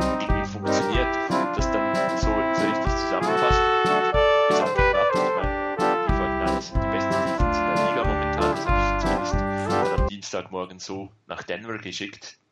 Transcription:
0.00 0.14 G3 medium
0.00 0.27 C4 medium
0.00 0.14 C4 soft
0.00 0.28 D#4 medium
0.00 0.14 D#4 medium
0.00 snare medium
0.27 0.72 G2 medium
0.27 0.43 D#4 medium
0.27 0.45 G4 medium
0.27 kick medium
0.62 0.78 G3 medium
0.62 0.79 C4 medium
0.62 0.79 D#4 medium
0.62 0.95 G4 medium
0.62 0.94 A#4 medium
0.62 snare soft
0.80 snare medium
0.93 1.28 E4 medium
0.93 1.29 G4 medium
0.93 kick medium
0.93 crash medium
1.28 1.43 G3 medium
1.28 1.43 C4 soft
1.28 1.56 D4 medium
1.28 1.43 E4 medium
1.28 1.56 F4 medium
1.28 snare medium
1.57 2.18 C4 medium
1.57 2.19 E4 medium
1.57 kick medium
1.93 2.07 G3 medium
1.93 2.07 C4 medium
1.93 2.07 E4 medium
1.93 snare medium
2.07 snare soft
2.20 2.88 C4 medium
2.20 2.86 E4 medium
2.20 kick medium
2.58 2.71 C3 medium
2.58 2.71 A3 medium
2.58 2.71 C4 soft
2.58 2.71 E4 medium
2.58 snare medium
2.85 3.19 E4 medium
2.85 3.20 G4 medium
2.85 kick medium
3.20 3.35 A3 medium
3.20 3.35 E4 medium
3.20 4.09 F#4 loud
3.20 4.10 A4 loud
3.20 snare medium
3.24 3.36 C3 medium
3.24 3.36 C4 soft
3.36 snare soft
3.51 kick medium
3.84 3.99 A3 medium
3.84 3.99 D4 soft
3.84 3.99 F#4 medium
3.84 snare medium
4.13 4.60 A4 medium
4.13 4.60 D5 loud
4.13 kick medium
4.50 4.63 A3 medium
4.50 4.63 D4 medium
4.50 4.63 F#4 medium
4.50 snare medium
4.61 4.74 A4 medium
4.61 4.76 C5 medium
4.61 snare soft
4.74 4.93 G4 medium
4.74 4.93 B4 loud
4.79 kick medium
4.93 5.14 B4 medium
4.93 5.11 D5 loud
5.10 5.41 A4 medium
5.10 5.41 C5 medium
5.14 5.28 B3 medium
5.14 5.28 D4 soft
5.14 5.28 G4 medium
5.14 snare medium
5.39 5.76 D4 medium
5.39 5.77 G4 medium
5.44 kick medium
5.77 5.93 B3 soft
5.77 5.93 D4 medium
5.77 6.08 F4 medium
5.77 5.93 G4 medium
5.77 6.09 A4 medium
5.77 snare medium
6.07 6.52 C2 medium
6.07 6.49 E4 medium
6.07 6.50 G4 medium
6.07 kick medium
6.44 6.58 C4 medium
6.44 6.58 E4 soft
6.44 6.58 G4 medium
6.44 snare medium
6.73 7.18 G2 medium
6.73 7.35 C4 medium
6.73 7.35 E4 medium
6.73 kick medium
7.10 7.24 C4 medium
7.10 7.24 E4 medium
7.10 7.24 G4 medium
7.10 snare medium
7.25 snare medium
7.38 7.82 D2 medium
7.38 8.03 D4 medium
7.38 8.04 F4 medium
7.38 kick medium
7.75 7.89 A3 medium
7.75 7.89 D4 soft
7.75 7.88 F4 medium
7.75 snare medium
7.90 snare soft
8.03 8.46 D2 medium
8.03 8.39 D4 medium
8.03 8.40 G4 medium
8.03 kick medium
8.38 8.53 A3 medium
8.38 8.53 D4 soft
8.38 8.53 F4 medium
8.38 8.54 A4 medium
8.38 snare medium
8.52 8.68 E4 medium
8.52 8.65 G4 medium
8.52 snare medium
8.65 9.11 G1 medium
8.65 9.06 D4 medium
8.65 9.04 F4 loud
8.65 kick medium
9.02 9.17 B3 medium
9.02 9.20 C4 medium
9.02 9.17 D4 medium
9.02 9.18 E4 medium
9.02 9.17 G4 medium
9.02 snare medium
9.16 9.33 D4 medium
9.16 9.32 F4 medium
9.31 9.75 G2 medium
9.31 9.69 D4 medium
9.31 9.68 G4 medium
9.31 kick medium
9.66 9.83 D4 medium
9.66 9.84 F4 medium
9.66 9.84 A4 medium
9.66 snare medium
9.70 9.83 B3 medium
9.70 9.83 G4 medium
9.82 9.96 G4 medium
9.82 9.96 B4 medium
9.82 snare medium
9.96 10.09 C2 medium
9.96 10.09 G4 medium
9.96 10.09 C5 medium
9.96 kick medium

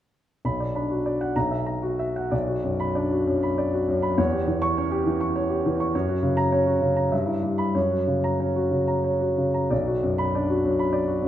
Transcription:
0.45 1.33 B1 soft
0.45 0.70 B5 soft
0.60 0.85 D5 soft
0.75 1.24 D4 soft
0.75 1.00 B5 soft
0.91 1.15 F#4 soft
1.06 1.30 D5 soft
1.21 1.36 F#5 soft
1.36 2.30 B1 soft
1.36 1.60 A#5 medium
1.51 1.76 E5 soft
1.66 1.92 A#5 soft
1.83 2.10 F#4 soft
1.99 2.26 E5 soft
2.16 2.33 F#5 soft
2.31 4.14 B1 soft
2.31 2.57 D5 soft
2.48 2.74 F#4 soft
2.64 2.90 F#2 soft
2.80 3.05 B5 medium
2.95 3.45 D4 soft
2.95 3.21 D5 soft
3.12 3.37 F#4 soft
3.27 3.52 F#2 soft
3.43 3.67 B5 soft
3.58 3.82 D5 soft
3.73 3.97 F#4 soft
3.88 4.12 F#2 soft
4.02 4.18 B5 soft
4.17 5.89 E2 medium
4.17 4.42 C#5 medium
4.32 4.56 G4 soft
4.47 4.95 E3 soft
4.62 4.86 C#6 medium
4.78 5.24 C#4 soft
4.78 5.01 C#5 medium
4.92 5.15 G4 medium
5.06 5.30 E3 medium
5.21 5.44 C#6 medium
5.35 5.59 C#5 soft
5.50 5.73 G4 soft
5.66 5.88 E3 soft
5.80 5.94 C#6 soft
5.95 7.09 F#2 medium
5.95 6.17 C#5 medium
6.08 6.31 F#4 soft
6.23 6.46 C#3 soft
6.37 6.60 A#5 medium
6.52 7.00 C#4 soft
6.52 6.76 C#5 soft
6.67 6.91 F#4 soft
6.82 7.06 C#3 soft
6.96 7.12 A#5 soft
7.12 7.73 G2 soft
7.12 7.37 E5 soft
7.26 7.52 E4 soft
7.43 7.69 G3 soft
7.58 7.75 B5 soft
7.75 9.67 F#2 soft
7.75 8.01 C#5 soft
7.91 8.17 F#4 soft
8.07 8.60 C#3 soft
8.24 8.50 A#5 soft
8.40 8.92 C#4 soft
8.40 8.66 C#5 soft
8.56 8.82 F#4 soft
8.71 8.98 C#3 soft
8.88 9.14 A#5 soft
9.04 9.31 C#5 soft
9.20 9.47 F#4 soft
9.37 9.64 C#3 soft
9.54 9.71 A#5 soft
9.70 11.28 B1 soft
9.70 9.96 D5 soft
9.87 10.12 F#4 soft
10.03 10.28 F#2 soft
10.18 10.43 B5 medium
10.35 10.82 D4 soft
10.35 10.59 D5 soft
10.50 10.73 F#4 soft
10.65 10.88 F#2 soft
10.79 11.02 B5 soft
10.93 11.16 D5 soft
11.07 11.28 F#4 soft
11.22 11.28 F#2 soft

